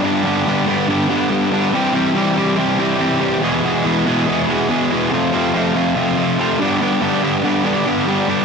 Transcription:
\new Staff \with { instrumentName = "Distorted electric guitar" } { \clef bass \time 4/4 \key g \mixolydian \tempo 4 = 142 <g, d g b d' g'>8 <g, d g b d' g'>8 <g, d g b d' g'>8 <g, d g b d' g'>8 <g, d g b d' g'>8 <g, d g b d' g'>8 <g, d g b d' g'>8 <g, d g b d' g'>8 | <c e g c' g'>8 <c e g c' g'>8 <c e g c' g'>8 <c e g c' g'>8 <c e g c' g'>8 <c e g c' g'>8 <c e g c' g'>8 <c e g c' g'>8 | <e, b, e gis b gis'>8 <e, b, e gis b gis'>8 <e, b, e gis b gis'>8 <e, b, e gis b gis'>8 <e, b, e gis b gis'>8 <e, b, e gis b gis'>8 <e, b, e gis b gis'>8 <e, b, e gis b gis'>8 | <f, c f a c' f'>8 <f, c f a c' f'>8 <f, c f a c' f'>8 <f, c f a c' f'>8 <f, c f a c' f'>8 <f, c f a c' f'>8 <f, c f a c' f'>8 <g, d g b d' g'>8 |
<g, d g b d' g'>8 <g, d g b d' g'>8 <g, d g b d' g'>8 <g, d g b d' g'>8 <g, d g b d' g'>8 <g, d g b d' g'>8 <g, d g b d' g'>8 <g, d g b d' g'>8 | }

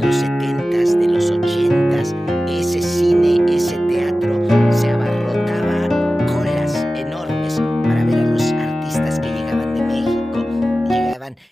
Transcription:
\new Staff \with { instrumentName = "Nylon-string guitar" } { \clef bass \time 4/4 \key des \mixolydian \tempo 4 = 108 << { <aes f'>4. aes4 f'4. | f'4. aes4 f'4. | <f aes d' aes'>4. aes4 d'4. | ees'4. bes4 ees'4. |
r4 bes8 des'8 f'8 bes8 des'8 ges'8 | } \\ { des4 f4 aes,4 des8 ees8 | f,4 f4 f,4 ges,8 aes,8 | bes,4 f4 f,4 ces8 d8 | ees,4 ees4 bes,4 ees4 |
ees,8 ees2.~ ees8 | } >> }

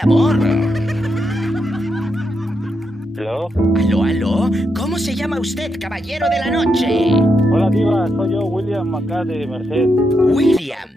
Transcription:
<<
  \new Staff \with { instrumentName = "Tine electric piano" } { \time 4/4 \key a \major \tempo 4 = 68 r1 | r2. f''16 <b e'>16 <c' f' a''>16 <e' a'>16~ | <e' a'>16 r2 r8. <cis' fis'>16 <cis' gis'>16 <cis' fis'>16 <b e'>16 | }
  \new Staff \with { instrumentName = "Tine electric piano" } { \time 4/4 \key a \major <a, gis b cis' e'>1 | <f, g a c' e'>2~ <f, g a c' e'>8 r4. | <a, gis b cis' e'>1 | }
>>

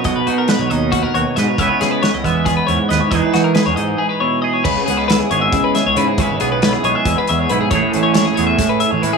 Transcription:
<<
  \new Staff \with { instrumentName = "Clean electric guitar" } { \time 7/8 \key e \lydian \tempo 4 = 137 dis''16 b'16 fis'16 ais'16 b'16 cis''16 dis''8 fis'16 ais'16 cis''8 dis''16 cis''16 | e''16 cis''16 gis'16 b'16 cis''16 dis''16 e''8 gis'16 b'16 cis''8 dis''16 cis''16 | dis''16 b'16 fis'16 ais'16 b'16 cis''16 dis''8 gis'16 b'16 cis''8 dis''16 cis''16 | \key cis \minor b'8 gis'16 b'16 b'16 gis'16 cis''16 e''8 b'16 e''16 cis''16 b'16 gis'16 |
b'8 gis'16 b'16 b'16 gis'16 cis''16 e''8 b'16 e''16 cis''16 b'16 gis'16 | cis''8 a'16 cis''16 cis''16 gis'16 cis''16 e''8 b'16 e''16 cis''16 b'16 gis'16 | }
  \new Staff \with { instrumentName = "Clean electric guitar" } { \time 7/8 \key e \lydian << { fis'8 dis'8 b'8 dis'4 fis'8 b'8 | <gis b e' b'>8 b8 b'8 b4 e'8 b'8 | <gis dis' e' gis'>8 dis'8 gis'8 dis'4 e'8 gis'8~ | \key cis \minor gis'8 b8 e'8 gis'4. e'8 |
r8 b8 e'8 gis'4. e'8 | <a cis' e' gis'>8 cis'8 e'8 gis'4. e'8 | } \\ { <b, fis>4. fis4 b,4 | cis4. gis4 gis,4 | e4. gis4 b,4 | cis4. gis4. gis,8 |
cis4. gis4. gis,8 | a,4. a4. e8 | } >> }
  \new Staff \with { instrumentName = "Picked electric bass" } { \clef bass \time 7/8 \key e \lydian b,,16 r16 b,8. b,,16 dis,4 dis,16 r16 gis,16 r16 | cis,16 r16 cis8. cis,16 e,4 e,16 r16 dis,16 r16 | e,16 r16 e8. e,16 gis,8 r4. | \key cis \minor cis,16 cis16 cis,4 gis,,8 cis8. cis,16 cis16 r16 |
cis,16 gis,,16 b,,4 b,,16 r16 e,16 r16 e,8 b,,16 r16 | a,,16 a,16 a,,4 e,8 a,8. a,,16 a,16 r16 | }
  \new DrumStaff \with { instrumentName = "Drums" } \drummode { \time 7/8 <hh bd>8 hh8 <hh sn>8 hh8 <hh bd>8 hh8 <hh sn>8 | <hh bd>8 <hh sn>8 <hh sn>8 <hh bd>8 <hh bd>8 hh8 <hh sn>8 | <hh bd>8 <hh sn>8 <hh sn>8 hh8 r4. | <cymc bd>8 hh8 <hh sn>8 hh8 <hh bd>8 <hh sn>8 hh8 |
<hh bd>8 hh8 <hh sn>8 hh8 <hh bd>8 hh8 hh8 | <hh bd>8 hh8 <hh sn>8 hh8 <hh bd sn>8 hh8 hh8 | }
>>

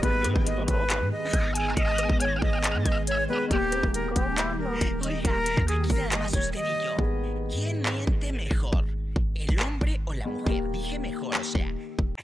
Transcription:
<<
  \new Staff \with { instrumentName = "Flute" } { \time 4/4 \key gis \minor \tempo 4 = 138 b'4 dis''8 b'4 dis''4 gis''8 | dis''4 cis''8 dis''4 dis''8 cis''8 b'8 | g'4 ais'8 g'4 ais'4 dis''8 | ais'4 gis'8 ais'8 dis''8 cis''8 dis''4 |
r1 | r1 | r1 | }
  \new Staff \with { instrumentName = "Harp" } { \time 4/4 \key gis \minor <dis b gis' b'>1~ | <dis b gis' b'>2.~ <dis b gis' b'>8 <dis b gis' b'>8 | <dis ais g' ais'>1~ | <dis ais g' ais'>1 |
<dis b gis' b'>1~ | <dis b gis' b'>2.~ <dis b gis' b'>8 <dis b gis' b'>8 | <dis ais g' ais'>1 | }
  \new Staff \with { instrumentName = "Ambient pad" } { \time 4/4 \key gis \minor <dis gis b gis'>1~ | <dis gis b gis'>1 | <dis g ais g'>1~ | <dis g ais g'>1 |
r1 | r1 | r1 | }
  \new Staff \with { instrumentName = "808-style bass" } { \clef bass \time 4/4 \key gis \minor gis,,8 gis,16 gis,,8. gis,,8. gis,16 r8 gis,,4 | gis,,8. gis,,8. gis,,8. gis,16 gis,,4 r8 | dis,,8. dis,,8. dis,,4. dis,,4 | dis,,8. dis,8. g,,4 dis,,8 r4 |
gis,,4~ gis,,16 gis,4~ gis,16 gis,,4 gis,,8 | gis,,4 gis,,8. gis,,8. gis,,4 r8 | dis,,4. r4 dis,,8 r8 dis,,8 | }
  \new DrumStaff \with { instrumentName = "Drums" } \drummode { \time 4/4 <hh bd>8 <hh ss>16 bd16 hh8 <hh bd>8 <hc hh>4 <hh bd>8 hh8 | <hh bd>8 <hh ss>16 bd16 hh8 bd8 <hc hh>8 <hh bd>8 hh4 | <hh bd>8 <hh ss>16 bd16 hh8 <hh bd>8 <hc hh>4 <hh bd>8 hh8 | <hh bd>8 hh16 bd16 hh8 <hho bd>8 <hc hh>8 <hh bd>8 r4 |
bd4 r4 hc8 bd8 r8 bd8 | bd4 bd8. bd16 hc8 bd8 r4 | bd4 r4 hc8 bd8 r8 bd8 | }
>>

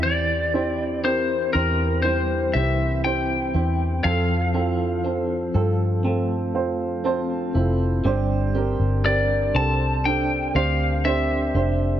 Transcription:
<<
  \new Staff \with { instrumentName = "Lead electric guitar" } { \time 4/4 \key g \dorian \tempo 4 = 60 d''4 c''8 bes'8 c''8 e''8 g''4 | f''2.~ f''8 r8 | r4 d''8 a''8 g''8 f''8 e''4 | }
  \new Staff \with { instrumentName = "Upright piano" } { \time 4/4 \key g \dorian << { e4 r2. | r2 r8 f''8 a''4 | g,4. r2 r8 | } \\ { <c' e' g' c''>8 <c' e' g' c''>8 <c' e' g' bes'>8 <c' e' g' c''>8 <c' e' g' c''>8 <c' e' g' c''>8 <c' e' g' c''>8 <c' e' g' c''>8 | <c' f' a'>8 <c' f' a'>8 <c' f' a'>8 <c' f' a'>8 <c' f' a'>8 <c' f' c''>8 <c' f' c''>8 <c' e' f' a'>8 | <c' d' g' c''>8 <c' d' g' bes'>8 <c' d' g' bes'>8 <c' d' g' a'>8 <c' d' g' a'>8 <c' d' g' c''>8 <c' d' g' c''>8 <c' d' g' c''>8 | } >> }
  \new Staff \with { instrumentName = "Clean electric guitar" } { \time 4/4 \key g \dorian e8 e'8 c'8 c''8 g8 e'8 c'8 e'8 | f8 e'8 c'8 a'8 a4 c'8 e'8 | g8 g'8 d'8 c''8 d'8 g'8 c''8 g'8 | }
  \new Staff \with { instrumentName = "Brass ensemble" } { \time 4/4 \key g \dorian <e c' g'>1 | <f c' a'>1 | <c' d' g'>1 | }
  \new Staff \with { instrumentName = "Fingered electric bass" } { \clef bass \time 4/4 \key g \dorian e,4. e,4 c,4 e,8 | f,4. g,4 f,4 f,,8 | g,,8. g,,8. c,4 d,4 f,,8 | }
>>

